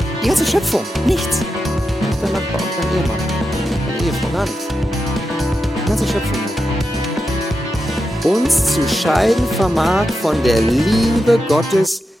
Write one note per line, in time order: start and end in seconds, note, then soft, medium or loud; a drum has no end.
0.00 0.10 D3 medium
0.00 3.72 F#3 medium
0.00 0.92 E4 medium
0.00 1.84 E4 medium
0.00 0.92 F#4 medium
0.00 0.92 C#5 medium
0.00 3.72 C#5 medium
0.00 kick loud
0.00 ride medium
0.15 0.21 D4 loud
0.24 0.55 D2 medium
0.24 0.34 D3 medium
0.24 kick loud
0.24 open hi-hat medium
0.24 tambourine medium
0.38 0.47 D4 medium
0.38 snare medium
0.38 tambourine soft
0.47 0.53 F#3 medium
0.47 snare loud
0.47 ride medium
0.47 tambourine soft
0.61 0.69 A1 medium
0.71 ride medium
0.71 tambourine medium
0.85 tambourine soft
0.95 1.26 D2 medium
0.95 1.52 E4 medium
0.95 1.52 F#4 medium
0.95 1.52 C#5 medium
0.95 ride medium
0.95 tambourine soft
1.09 kick medium
1.18 1.41 D3 medium
1.18 ride medium
1.18 tambourine medium
1.31 1.39 D2 medium
1.31 tambourine soft
1.41 1.47 F#3 medium
1.41 snare loud
1.41 ride medium
1.55 1.62 G#3 loud
1.55 1.63 E4 loud
1.55 1.63 F#4 medium
1.55 1.63 C#5 loud
1.55 snare soft
1.65 1.75 D2 medium
1.65 2.80 E4 medium
1.65 2.80 F#4 medium
1.65 2.80 C#5 medium
1.65 ride medium
1.65 tambourine medium
1.78 kick medium
1.78 tambourine soft
1.89 3.74 F#4 medium
1.89 kick loud
1.89 ride medium
1.89 tambourine soft
2.01 2.09 C#3 loud
2.01 snare medium
2.11 2.43 D2 loud
2.11 kick loud
2.11 ride medium
2.11 tambourine medium
2.25 snare soft
2.25 tambourine soft
2.35 2.48 D4 medium
2.35 snare loud
2.35 ride medium
2.35 tambourine soft
2.48 2.56 A1 medium
2.48 2.53 A3 loud
2.59 2.94 F#3 loud
2.59 snare soft
2.59 ride medium
2.59 tambourine medium
2.72 tambourine soft
2.82 3.13 D2 medium
2.82 3.39 E4 medium
2.82 3.39 F#4 medium
2.82 3.39 C#5 medium
2.82 ride medium
2.82 tambourine soft
2.95 3.02 C#3 loud
3.05 3.15 F#3 medium
3.05 kick medium
3.05 ride medium
3.05 tambourine medium
3.19 3.54 D2 medium
3.19 3.23 F#3 medium
3.19 tambourine soft
3.29 3.38 F#3 loud
3.29 ride medium
3.29 tambourine soft
3.41 3.52 D3 medium
3.41 3.50 E4 loud
3.41 3.50 F#4 medium
3.41 3.50 C#5 loud
3.41 snare loud
3.52 3.84 C2 medium
3.52 3.62 C#4 medium
3.52 4.67 D4 medium
3.52 4.67 E4 medium
3.52 4.67 B4 medium
3.52 snare medium
3.52 ride medium
3.52 tambourine medium
3.59 snare medium
3.59 ride medium
3.65 snare medium
3.65 ride medium
3.65 tambourine soft
3.71 snare medium
3.71 ride medium
3.76 3.85 C3 medium
3.76 11.22 E4 medium
3.76 7.47 B4 medium
3.76 kick loud
3.76 ride medium
3.76 tambourine soft
3.89 3.96 C4 loud
3.99 4.31 C2 loud
3.99 4.09 C3 medium
3.99 kick medium
3.99 open hi-hat medium
3.99 tambourine medium
4.12 4.22 C4 medium
4.12 snare medium
4.12 tambourine soft
4.23 4.28 E3 medium
4.23 snare loud
4.23 ride medium
4.23 tambourine soft
4.36 4.44 G1 medium
4.46 ride medium
4.46 tambourine medium
4.59 tambourine soft
4.70 5.01 C2 medium
4.70 5.27 D4 medium
4.70 5.27 E4 medium
4.70 5.27 B4 medium
4.70 ride medium
4.70 tambourine soft
4.83 kick medium
4.93 5.16 C3 medium
4.93 ride medium
4.93 tambourine medium
5.06 5.14 C2 medium
5.06 tambourine soft
5.16 5.22 E3 medium
5.16 snare loud
5.16 ride medium
5.16 tambourine soft
5.29 5.37 E3 loud
5.29 5.38 D4 medium
5.29 5.38 E4 medium
5.29 5.38 B4 loud
5.29 snare soft
5.39 5.50 C2 medium
5.39 6.55 D4 medium
5.39 6.55 E4 medium
5.39 6.55 B4 medium
5.39 ride medium
5.39 tambourine medium
5.52 kick medium
5.52 tambourine soft
5.64 kick loud
5.64 ride medium
5.64 tambourine soft
5.76 5.84 B2 medium
5.76 snare soft
5.87 6.18 C2 loud
5.87 kick medium
5.87 ride medium
5.87 tambourine medium
6.00 snare soft
6.00 tambourine soft
6.10 6.23 C4 medium
6.10 snare loud
6.10 ride medium
6.10 tambourine soft
6.23 6.31 G1 medium
6.23 6.28 G3 loud
6.33 6.43 G3 medium
6.33 snare soft
6.33 ride medium
6.33 tambourine medium
6.47 tambourine soft
6.57 6.88 C2 medium
6.57 7.14 D4 medium
6.57 7.14 E4 medium
6.57 7.14 B4 medium
6.57 ride medium
6.57 tambourine soft
6.70 6.77 B2 loud
6.80 7.03 B3 medium
6.80 kick medium
6.80 ride medium
6.80 tambourine medium
6.93 7.01 C2 medium
6.93 snare soft
6.93 tambourine soft
7.04 7.09 E3 medium
7.04 ride medium
7.04 tambourine soft
7.17 7.26 B3 loud
7.17 7.25 D4 medium
7.17 7.25 E4 medium
7.17 7.25 B4 loud
7.17 snare loud
7.27 7.37 C2 medium
7.27 7.50 E3 loud
7.27 8.42 E4 medium
7.27 8.42 F#4 medium
7.27 8.42 C#5 medium
7.27 ride medium
7.27 tambourine medium
7.41 tambourine soft
7.51 7.60 D3 medium
7.51 11.22 F#3 medium
7.51 11.22 C#5 medium
7.51 kick loud
7.51 ride medium
7.64 7.71 D4 loud
7.74 8.05 D2 loud
7.74 7.84 D3 medium
7.74 kick loud
7.74 open hi-hat medium
7.74 tambourine medium
7.88 7.97 D4 medium
7.88 snare medium
7.88 tambourine soft
7.98 8.03 F#3 medium
7.98 snare loud
7.98 ride medium
7.98 tambourine soft
8.11 8.19 A1 medium
8.22 ride medium
8.22 tambourine medium
8.35 tambourine soft
8.45 8.76 D2 loud
8.45 9.02 E4 medium
8.45 9.02 F#4 medium
8.45 9.02 C#5 medium
8.45 ride medium
8.45 tambourine soft
8.58 kick medium
8.68 8.91 D3 medium
8.68 ride medium
8.68 tambourine medium
8.81 8.89 D2 medium
8.81 tambourine soft
8.92 8.97 F#3 medium
8.92 snare loud
8.92 ride medium
8.92 tambourine soft
9.05 9.12 G#3 loud
9.05 9.13 E4 loud
9.05 9.13 F#4 medium
9.05 9.13 C#5 loud
9.05 snare soft
9.15 9.25 D2 medium
9.15 10.30 E4 medium
9.15 10.30 F#4 medium
9.15 10.30 C#5 medium
9.15 kick medium
9.15 open hi-hat medium
9.15 tambourine medium
9.28 snare soft
9.28 tambourine soft
9.38 kick loud
9.38 ride medium
9.38 tambourine soft
9.51 9.59 C#3 loud
9.51 snare medium
9.62 9.93 D2 loud
9.62 kick medium
9.62 ride medium
9.62 tambourine medium
9.75 snare medium
9.75 tambourine soft
9.85 9.98 D4 medium
9.85 snare loud
9.85 ride medium
9.85 tambourine soft
9.99 10.06 A1 medium
9.99 10.03 A3 loud
10.08 10.18 A3 medium
10.08 snare loud
10.08 ride medium
10.08 tambourine medium
10.22 tambourine soft
10.32 10.70 D2 loud
10.32 10.89 E4 medium
10.32 10.89 F#4 medium
10.32 10.89 C#5 medium
10.32 snare loud
10.32 tambourine soft
10.45 10.53 C#3 loud
10.45 ride medium
10.56 10.68 A3 medium
10.56 tambourine medium
10.69 10.98 A1 medium
10.69 snare loud
10.69 tambourine soft
10.79 10.88 D4 medium
10.79 snare loud
10.79 ride medium
10.79 tambourine soft
10.92 11.00 C#3 medium
10.92 11.00 E4 loud
10.92 11.00 F#4 medium
10.92 11.00 C#5 loud
10.92 snare loud
10.92 ride medium
11.02 11.21 D2 loud
11.02 11.14 C#3 medium
11.02 11.50 D4 medium
11.02 11.49 E4 medium
11.02 11.49 B4 medium
11.02 snare loud
11.02 ride medium
11.02 tambourine medium
11.16 snare loud
11.16 ride medium
11.16 tambourine soft
11.26 11.35 C3 medium
11.26 11.87 E3 medium
11.26 11.87 D4 medium
11.26 11.87 B4 medium
11.26 tambourine soft
11.39 11.46 C4 medium
11.49 11.58 C3 medium
11.49 tambourine medium
11.62 11.72 C4 medium
11.62 tambourine soft
11.73 11.78 E3 medium
11.73 tambourine soft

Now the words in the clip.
die ganze Schöpfung, nichts, auch nicht dein Nachbar, auch nicht dein Ehemann, deine Ehefrau, gar nichts. Die ganze Schöpfung nicht uns zu scheiden vermag von der Liebe Gottes,